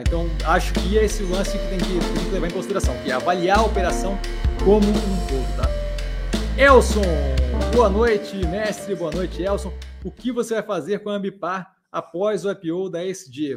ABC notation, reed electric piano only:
X:1
M:4/4
L:1/16
Q:"Swing 16ths" 1/4=86
K:Gm
V:1 name="Reed electric piano"
z8 z3 [B,CFA]4- [B,CFA]- | [B,CFA]6 [B,CFB] z3 [B,CFA] z4 z | z8 z3 [A,DEG]4- [A,DEG]- | [A,DEG]6 z6 z [A,DEG] z2 |]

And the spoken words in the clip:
Então, acho que é esse o lance que tem que, que tem que levar em consideração, que é avaliar a operação como um todo. Tá? Elson, boa noite, mestre, boa noite, Elson. O que você vai fazer com a Ambipar após o IPO da SG?